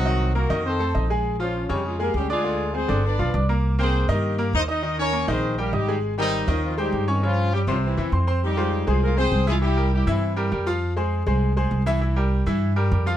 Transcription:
<<
  \new Staff \with { instrumentName = "Grand piano" } { \time 4/4 \key f \minor \tempo 4 = 201 <ees ees' ees''>4 <bes bes' bes''>8 <ees ees' ees''>4 <a a' a''>8 <ees' ees'' ees'''>8 <aes aes' aes''>8~ | <aes aes' aes''>8 <f f' f''>4 <des des' des''>4 <aes aes' aes''>4 <d' d'' d'''>8 | <d d' d''>4 <aes aes' aes''>8 <d d' d''>4 <f f' f''>8 <d' d'' d'''>8 <bes bes' bes''>8~ | <bes bes' bes''>8 <bes bes' g''>4 <ees ees' ees''>4 <bes bes' bes''>4 <ees' ees'' ees'''>8 |
<ees ees' ees''>4 <bes bes' bes''>8 <ees ees' ees''>4 <g g' g''>8 <ees' ees'' ees'''>8 <aes aes' aes''>8~ | <aes aes' aes''>8 <g g' g''>4 <ees ees' ees''>4 <aes c'' g''>4 <des' des'' des'''>8 | <des des' des''>4 <g g' g''>8 <c c' c''>4 <e e' e''>8 <c' c'' c'''>8 <c' c'' c'''>8 | r8 <aes f' c''>4 <aes aes' c''>4 <aes aes' c''>4 <e e' e''>8 |
<e e' e''>8 <g g' bes'>4 <e e' e''>4 <g g' bes'>8 <g g' bes'>8 <f f' f''>8~ | <f f' f''>8 <aes aes' c''>4 <aes aes' c''>4 <aes aes' c''>4 <e e' e''>8 | <e e' e''>8 <g g' bes'>4 <e e' e''>4 <g g' bes'>8 <g g' bes'>8 <f f' f''>8 | }
  \new Staff \with { instrumentName = "Horn section" } { \time 4/4 \key f \minor <ges c' ges'>4 <bes ges' bes'>4 <c' a' c''>4. r8 | r8 <f des' f'>4 <g ees' g'>8 <aes f' aes'>8 <bes g' bes'>8 <g des' g'>8 <aes f' aes'>8~ | <aes f' aes'>4 <c' aes' c''>4 <d' b' d''>4. r8 | r8 <c' aes' c''>4 <bes g' bes'>4. <ees' c'' ees''>8 <ees' bes' ees''>8~ |
<ees' bes' ees''>8 <des' bes' des''>4 <c' aes' c''>4 <bes g' bes'>8 <g ees' g'>8. r16 | r8 <ees c' ees'>4 <f des' f'>8 <f c' f'>8 <g ees' g'>4 <ees c' ees'>8 | <f des' f'>4 <g des' g'>8 <f des' f'>8 <e c' e'>4. r8 | <g ees' g'>4. <aes f' aes'>8 <bes f' bes'>8 <c' aes' c''>4 <aes f' aes'>8 |
<g e' g'>4 <g e' g'>8 <e c' e'>4. r4 | r1 | r1 | }
  \new Staff \with { instrumentName = "Upright bass" } { \clef bass \time 4/4 \key f \minor c,4. f,4. bes,,4~ | bes,,4. f,4. d,4~ | d,4. g,,4 b,,8 c,4~ | c,4. g,4. ees,4~ |
ees,4. bes,,4. aes,,4~ | aes,,4. ees,4. g,4~ | g,4. c,4 e,8 f,4~ | f,4. c,4. c,4~ |
c,4. g,4. f,4~ | f,4. c,4. c,4~ | c,4. g,4. f,4 | }
>>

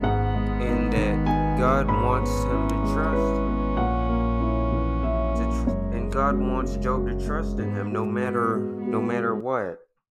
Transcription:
<<
  \new Staff \with { instrumentName = "Upright piano" } { \time 3/4 \key gis \minor \tempo 4 = 96 fis''2 gis''4 | b''2 b'4 | fis''2 e''4 | cis''2 r4 |
r2. | }
  \new Staff \with { instrumentName = "Upright piano" } { \time 3/4 \key gis \minor gis,8 gis8 <b dis'>8 dis8 <b dis'>8 gis8 | gis,8 b8 <cis' e'>8 gis8 <cis' e'>8 b8 | ais,8 ais8 <cis' e'>8 e8 <cis' e'>8 ais8 | fis,8 gis8 <cis' fis'>8 cis8 <cis' fis'>8 gis8 |
gis,8 <gis fis'>8 <b fis'>8 <gis fis'>8 <b fis'>8 <gis fis'>8 | }
  \new Staff \with { instrumentName = "Cello" } { \time 3/4 \key gis \minor b2. | cis'2.~ | cis'2. | gis2~ gis8 r8 |
b8 gis8 b8 gis8 b8 gis8 | }
  \new Staff \with { instrumentName = "Sub bass" } { \clef bass \time 3/4 \key gis \minor gis,,2.~ | gis,,2. | ais,,2. | fis,,2. |
r2. | }
>>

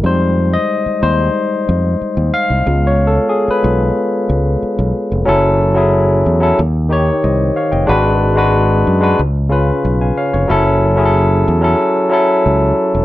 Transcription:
<<
  \new Staff \with { instrumentName = "Tine electric piano" } { \time 4/4 \key des \lydian \tempo 4 = 92 << { c''8. ees''8. c''4 r4 f''8~ | \tuplet 3/2 { f''8 des''8 a'8 aes'8 ces''4~ } ces''8. r4 r16 | \key fis \minor r2. <bis' dis''>8 <cis'' eis''>16 <dis'' g''>16~ | <dis'' g''>16 r2. <eis'' gis''>16 <cis'' eis''>16 cis''16~ |
cis''16 r2. r8. | } \\ { <g aes ees'>8 r4 <g aes ees'>8 r2 | <aes ces' f'>4. <aes ces' f'>8 r2 | <fis cis' e' a'>8. <fis cis' e' gis'>4 <fis cis' e' a'>16 r8 <dis dis' g' cis''>4~ <dis dis' g' cis''>16 r16 | <gis d' fis' b'>8. <gis d' fis' b'>4 <gis d' fis' b'>16 r8 <cis cis' eis' b'>4 r8 |
<fis cis' e' a'>8. <fis cis' e' gis' a'>4 <fis cis' e' a'>8. <fis cis' e' a'>4~ <fis cis' e' a'>16 r16 | } >> }
  \new Staff \with { instrumentName = "Fingered electric bass" } { \clef bass \time 4/4 \key des \lydian f,4 r8 ees,8 r8 f,8 r16 ees,16 r16 c,16 | des,4 r8 ces,8 r8 des,8 r16 ces,16 r16 f,,16 | \key fis \minor fis,,4. e,8 dis,4 bis,,8 r16 eis,,16 | gis,,4. fis,8 cis,4 b,,8 r16 eis,,16 |
fis,,4. e,8 r4 cis,8 r16 e,,16 | }
>>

